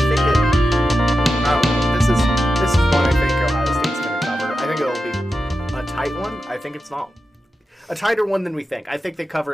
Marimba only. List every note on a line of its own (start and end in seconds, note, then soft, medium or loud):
0.00 0.24 G4 medium
0.35 0.48 D#4 medium
0.54 0.66 F4 medium
0.72 0.84 D4 medium
0.90 1.03 A#3 medium
1.08 1.34 D4 medium
1.64 1.77 D4 medium
1.82 1.95 A#3 medium
2.00 2.13 A3 medium
2.19 2.32 C4 medium
2.38 2.50 D4 medium
2.56 2.81 F4 medium
2.93 3.05 D4 medium
3.11 3.36 D#4 medium
3.48 3.60 D#4 medium
3.66 3.79 D4 medium
3.85 4.10 D#4 medium
4.22 4.34 A#3 medium
4.40 4.53 C4 medium
4.58 4.71 D#4 medium
4.77 5.02 F4 medium
5.14 5.27 G4 medium
5.32 5.45 D#4 medium
5.51 5.63 D#4 medium
5.69 5.95 D4 medium
6.06 6.19 D4 medium
6.25 6.37 C4 medium
6.43 6.69 D4 medium
6.80 6.92 A3 medium
6.99 7.11 A#3 medium
7.17 7.29 D4 medium
7.35 7.61 F4 medium
7.72 7.85 G4 medium
7.90 8.03 F4 medium
8.09 8.22 F4 medium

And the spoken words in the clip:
think it. I don't know. This is this is one I think Ohio State's going to cover. I think it'll be a tight one. I think it's not a tighter one than we think. I think they cover